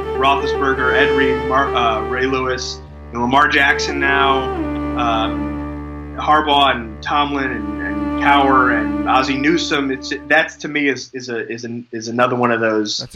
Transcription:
0.00 2.96 D2 medium
0.05 0.16 A4 medium
0.15 0.26 G4 medium
0.26 0.41 G4 medium
0.40 0.56 A4 medium
0.55 0.76 G4 medium
0.77 1.68 A4 loud
1.67 2.65 G4 medium
2.96 7.13 D2 medium
3.69 3.92 A4 medium
3.90 4.09 F4 medium
4.07 4.63 G4 medium
4.62 6.13 D4 medium
7.14 10.22 D2 medium
7.14 10.22 D4 medium

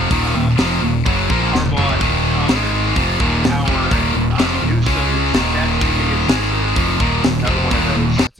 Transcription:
0.00 0.10 C3 medium
0.00 0.10 F3 loud
0.10 0.33 D#1 loud
0.10 0.33 D#2 loud
0.10 0.34 A#2 loud
0.10 0.34 D#3 loud
0.10 kick loud
0.10 open hi-hat medium
0.35 0.57 D#1 medium
0.35 0.54 D#2 medium
0.35 0.54 A#2 medium
0.58 0.81 F1 medium
0.58 0.81 F2 medium
0.58 0.82 C3 medium
0.58 0.82 F3 loud
0.58 snare loud
0.58 open hi-hat medium
0.82 1.04 D#1 medium
0.82 1.01 D#2 medium
0.82 1.01 A#2 medium
1.06 1.28 F#1 medium
1.06 1.29 F#2 medium
1.06 1.29 C#3 medium
1.06 1.30 F#3 loud
1.06 kick loud
1.06 open hi-hat medium
1.30 1.52 A#1 medium
1.30 1.53 A#2 medium
1.30 1.53 F3 medium
1.30 1.53 A#3 loud
1.30 kick loud
1.54 1.76 D#1 medium
1.54 1.73 D#2 medium
1.54 1.73 A#2 medium
1.54 snare medium
1.66 high tom medium
1.77 1.99 F#1 medium
1.77 2.00 F#2 medium
1.77 2.00 C#3 medium
1.77 2.01 F#3 loud
1.77 mid tom medium
1.89 floor tom medium
2.00 2.45 D#1 medium
2.00 2.47 D#2 loud
2.00 2.48 A#2 loud
2.00 2.48 D#3 loud
2.00 kick loud
2.00 open hi-hat medium
2.48 2.93 G#1 medium
2.48 2.95 G#2 medium
2.48 2.96 D#3 loud
2.48 2.96 G#3 loud
2.48 snare loud
2.48 open hi-hat medium
2.95 3.18 F1 medium
2.95 3.19 F2 medium
2.95 3.19 C3 loud
2.95 3.19 F3 medium
2.95 kick loud
2.95 open hi-hat medium
3.20 3.42 D#1 medium
3.20 3.43 D#2 loud
3.20 3.43 A#2 medium
3.20 3.43 D#3 medium
3.20 kick loud
3.44 3.66 D#1 medium
3.44 3.63 D#2 medium
3.44 3.63 A#2 medium
3.44 snare loud
3.44 open hi-hat medium
3.67 3.90 F1 medium
3.67 3.90 F2 medium
3.67 3.91 C3 medium
3.67 3.91 F3 medium
3.67 kick loud
3.91 4.13 D#1 loud
3.91 4.13 D#2 medium
3.91 4.14 A#2 loud
3.91 4.15 D#3 loud
3.91 kick loud
3.91 open hi-hat medium
4.15 4.37 D#1 medium
4.15 4.34 D#2 medium
4.15 4.34 A#2 medium
4.38 4.61 F1 medium
4.38 4.61 F2 medium
4.38 4.62 C3 medium
4.38 4.62 F3 loud
4.38 snare loud
4.38 open hi-hat medium
4.62 4.84 D#1 medium
4.62 4.81 D#2 medium
4.62 4.82 A#2 medium
4.86 5.30 C#2 medium
4.86 5.33 C#3 medium
4.86 5.33 G#3 loud
4.86 5.34 C#4 loud
4.86 kick loud
4.86 open hi-hat medium
5.33 5.78 D#1 loud
5.33 5.79 D#2 medium
5.33 5.80 A#2 loud
5.33 5.81 D#3 loud
5.33 snare loud
5.33 open hi-hat medium
5.81 6.25 D#1 medium
5.81 6.28 D#2 medium
5.81 6.28 A#2 loud
5.81 6.28 D#3 loud
5.81 kick loud
5.81 open hi-hat medium
6.28 6.73 G#1 loud
6.28 6.75 G#2 loud
6.28 6.76 D#3 medium
6.28 6.76 G#3 loud
6.28 snare loud
6.28 open hi-hat medium
6.76 6.98 F1 medium
6.76 6.99 F2 medium
6.76 7.00 C3 medium
6.76 7.00 F3 medium
6.76 kick loud
6.76 open hi-hat medium
7.00 7.22 D#1 medium
7.00 7.22 D#2 medium
7.00 7.23 A#2 medium
7.00 7.24 D#3 loud
7.00 kick loud
7.24 7.46 D#1 medium
7.24 7.43 D#2 medium
7.24 7.43 A#2 medium
7.24 snare loud
7.24 open hi-hat medium
7.46 7.70 F1 medium
7.46 7.70 F2 medium
7.46 7.70 C3 medium
7.46 7.71 F3 medium
7.46 kick loud
7.71 7.93 D#1 loud
7.71 7.94 D#2 loud
7.71 7.95 A#2 loud
7.71 7.95 D#3 loud
7.71 kick loud
7.71 open hi-hat medium
7.94 8.17 D#1 medium
7.94 8.14 D#2 medium
7.94 8.15 A#2 medium
8.19 8.27 F1 medium
8.19 8.27 F2 medium
8.19 8.27 C3 medium
8.19 8.27 F3 medium
8.19 snare loud
8.19 open hi-hat medium

